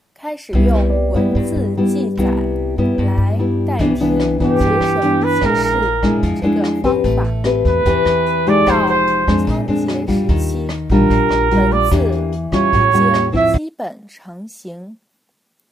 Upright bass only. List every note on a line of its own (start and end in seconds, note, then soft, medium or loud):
0.53 1.11 C2 loud
1.14 1.34 G2 medium
1.35 1.54 G2 medium
1.56 2.13 G2 medium
2.17 2.74 C2 loud
2.78 2.97 G2 medium
2.98 3.17 G2 medium
3.18 3.75 G2 medium
3.79 4.36 C2 loud
4.40 4.59 G2 medium
4.60 4.70 G2 medium
4.80 5.38 G2 medium
5.41 5.99 A#1 medium
6.03 6.21 F2 medium
6.23 6.32 F2 medium
6.42 7.00 F2 medium
7.04 7.61 A1 medium
7.65 7.84 E2 medium
7.86 7.95 E2 medium
8.05 8.62 E2 medium
8.67 9.24 F1 medium
9.27 9.46 F2 medium
9.48 9.57 A#1 medium
9.68 10.25 F2 medium
10.29 10.86 D#2 loud
10.90 11.09 A#1 medium
11.10 11.20 A#1 medium
11.29 11.87 A#1 medium
11.91 12.48 E2 medium
12.52 12.71 E2 medium
12.73 12.82 A1 medium
12.92 13.49 E2 medium
13.54 13.59 D2 medium